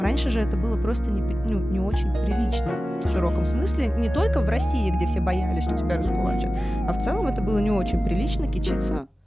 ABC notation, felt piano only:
X:1
M:4/4
L:1/16
Q:"Swing 16ths" 1/4=80
K:Db
V:1 name="Felt piano"
[F,B,DE]4 z6 a2 g f [F,B,DGd]2 | [F,A,B,DE]6 z8 [F,A,B,E]2 | [F,G,B,C]6 z8 [G,B,CE]2 |]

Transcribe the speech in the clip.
Раньше же это было просто не, ну, не очень прилично в широком смысле, не только в России, где все боялись, что тебя раскулачат, а в целом это было не очень прилично кичиться